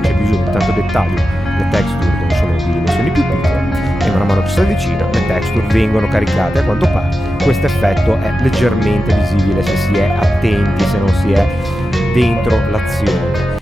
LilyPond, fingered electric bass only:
\new Staff \with { instrumentName = "Fingered electric bass" } { \clef bass \time 4/4 \key ges \lydian \tempo 4 = 106 ges,,4 ges,,8 ges,,8 ges,,8 ges,,8 f,,8 ges,,8 | f,,4 f,,8 f,,8 f,,8 f,,8 f,,8 ges,,8 | f,,4 f,,8 f,,8 f,,8 f,,8 f,,8 f,,8 | ges,,4 ges,,8 ges,,8 ges,,8 ges,,8 f,,8 f,,8 |
ges,,4 ges,,8 ges,,8 ges,,8 ges,,8 f,,8 ges,,8 | f,,4 f,,8 f,,8 f,,8 f,,8 f,,8 f,,8 | }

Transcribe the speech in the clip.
c'è bisogno di tanto dettaglio, le texture sono di dimensioni più piccole e man mano che ci si avvicina le texture vengono caricate. A quanto pare questo effetto è leggermente visibile se si è attenti, se non si è dentro l'azione.